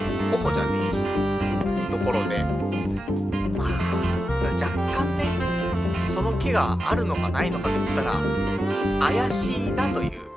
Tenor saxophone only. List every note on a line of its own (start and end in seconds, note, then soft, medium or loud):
0.00 0.41 A3 loud
0.44 0.89 A#3 medium
0.93 1.65 G3 medium
1.64 1.88 F3 medium
1.89 2.80 F3 medium
3.79 4.24 A3 loud
4.29 4.73 A#3 medium
4.77 5.21 G3 medium
5.27 5.37 A3 medium
5.40 5.75 C4 medium
5.74 6.45 A3 medium
7.65 8.11 A3 medium
8.09 8.57 A#3 medium
8.57 9.26 G3 medium
9.30 9.41 F3 medium
9.53 10.09 F3 medium